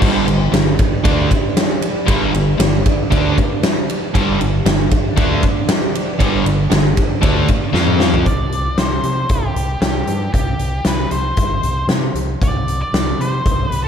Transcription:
0.00 G1 G2 D3 G3 D4 G4 B4 D5, kick, crash
0.26 G1 G2 D3, ride
0.51 G1 G2 D3, snare, ride
0.79 kick, ride
1.04 D2 D3 A3 D4, kick, ride
1.31 kick, ride
1.57 snare, ride
1.82 ride
2.06 G1 G2 D3 G3, kick, ride
2.32 G1 G2 D3, ride
2.57 G1 G2 D3, snare, ride
2.86 kick, ride
3.11 D2 D3 A3 D4, kick, ride
3.38 kick, ride
3.63 snare, ride
3.90 ride
4.14 G1 G2 D3 G3 D4 G4 B4 D5, kick, ride
4.39 G1 G2 D3, ride
4.65 G1 G2 D3, snare, ride
4.91 kick, ride
5.16 D2 D3 A3 D4, kick, ride
5.43 kick, ride
5.69 snare, ride
5.95 ride
6.19 G1 G2 D3 G3, kick, ride
6.45 G1 G2 D3, ride
6.71 G1 G2 D3, snare, ride
6.97 kick, ride
7.21 D2 D3 A3 D4, kick, ride
7.48 kick, ride
7.73 F2 F3 C4 F4 C5 F5, snare
7.87 mid tom
8.00 snare
8.14 floor tom
8.26 C2 D5, kick, closed hi-hat
8.52 closed hi-hat
8.77 C2 C5, snare, closed hi-hat
9.03 C3, closed hi-hat
9.29 C2 G4, kick, closed hi-hat
9.55 C2, closed hi-hat
9.81 C2 G4, snare, closed hi-hat
10.07 G2, closed hi-hat
10.34 C2 G4, kick, closed hi-hat
10.59 C2, closed hi-hat
10.85 C2 B4, snare, closed hi-hat
11.11 C2 C5, closed hi-hat
11.37 G1, kick, closed hi-hat
11.63 C2, closed hi-hat
11.87 C3, snare, closed hi-hat
12.14 C2, closed hi-hat
12.42 C2 D5, kick, closed hi-hat
12.68 closed hi-hat
12.82 D5
12.93 C2, snare, closed hi-hat
13.19 C3 C5, closed hi-hat
13.45 C2, kick, closed hi-hat
13.67 C2 B4
13.72 closed hi-hat
13.84 A4

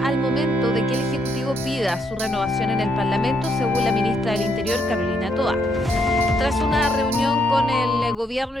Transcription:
Already playing: C3 G3 E4 C5
0.94 tambourine
1.25 tambourine
1.56 E5, tambourine
1.88 tambourine
2.19 C3 G3 E4 G5, tambourine
2.84 A5
3.44 G3 E4 G5, tambourine
3.75 tambourine
4.36 E5, tambourine
4.67 F2 A3 F4 D5, tambourine
5.27 A3 F4 C5
5.87 F5, tambourine
5.91 A3 F4
6.21 tambourine
6.50 A3 F4 A5
6.82 tambourine
7.12 A#2 A#3 D4 A#5, tambourine
7.73 C6

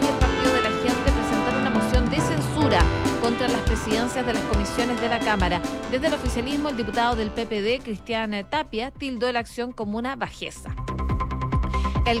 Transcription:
Already playing: D3 A3 C4 G4
0.02 A2 A3 C4 D4 G4 A4, snare, ride bell
0.21 F#2 E3 A3 C4 E4 F#4 A4, kick, ride bell
0.45 E2 A3 C4 E4 F#4 A4, snare, ride bell
0.64 F2, ride bell
0.88 F#2 A3 B3 C4 E4 F#4 G4 B4, snare, ride bell
1.07 G2 D3 G3 B3 E4, kick, snare
1.31 B3 D4 E4 G4 B4, snare
1.51 B2, high tom
1.63 high tom
1.74 A2 B3 D4 E4 G4 B4, high tom
1.94 G2, kick
2.06 mid tom
2.17 F#2 B3 D4 E4 G4 B4, mid tom
2.37 D2, mid tom
2.60 B3 D4 E4 G4 A4, floor tom
2.71 floor tom
2.80 E2 D3 E3 G3 B3 D4 E4 G4, kick, ride bell
3.03 B3 D4 E4 G4 B4, snare, ride bell
3.13 B3 D4 E4 G4 B4
3.24 G2 B3 D4 G4, ride bell
3.47 F#2 B3 D4 E4 G4 B4, snare, ride bell
3.67 E2 D4 A4, kick, ride bell
3.90 B3 D4 E4 G4 D5, snare, ride bell
4.00 B3 D4 E4 G4 B4
4.10 B2 D4 G4 B4, ride bell
4.34 D#2 B3 D4 E4 G4 D5, snare, ride bell
4.44 B3 D4 E4 G4 D5
4.53 E2 E3 A3 C4 G4 C5 E5, kick, ride bell
4.77 A3 C4 E4 G4 A4, snare, ride bell
4.87 A3 C4 E4 G4 B4
4.97 A2, ride bell
5.19 F#2 A3 C4 E4 G4 B4, snare, ride bell
5.40 G2, kick, ride bell
5.63 A3 C4 E4 G4 C5, snare, ride bell
5.72 A3 C4 E4 G4 C5
5.83 F#2, ride bell
6.06 E2 A3 C4 E4 G4 A4, snare, ride bell
6.16 A3 C4 E4 G4 B4
6.26 D2 D3 C4 G4, kick, ride bell
6.50 A3 C4 D4 G4 A4, snare, ride bell
6.60 A3 C4 D4 G4 B4
6.69 C2 B4, ride bell
6.93 A3 C4 D4 G4 C5, snare, ride bell
6.98 C5
7.12 D2 D3 F#4 A4 D5, kick, ride bell
7.36 A3 C4 D4 F#4 A4, snare, ride bell
7.45 A3 C4 D4 F#4 A4
7.55 F#2, ride bell
7.78 F#2 A3 C4 D4 F#4 A4 D5, snare, ride bell
7.88 A3 C4 D4 F#4 A4
7.98 G2 G3 B3 E4 B4 E5, kick, ride bell
8.22 B3 D4 E4 G4 B4, snare, ride bell
8.31 B3 D4 E4 G4 A4
8.41 B2, ride bell
8.64 A2 B3 D4 E4 G4 D5, snare, ride bell
8.84 G2, kick, ride bell
9.08 B3 D4 E4 G4 D5 A5, snare, ride bell
9.17 B3 D4 E4 G4 D5
9.27 E2 G5, snare
9.50 B3 D4 E4 G4 D5, snare
9.60 B3 D4 E4 G4 B4, snare

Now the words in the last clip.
y el Partido de la Gente presentar una moción de censura contra las presidencias de las comisiones de la Cámara. Desde el oficialismo, el diputado del PPD, Cristian Tapia, tildó la acción como una bajeza. El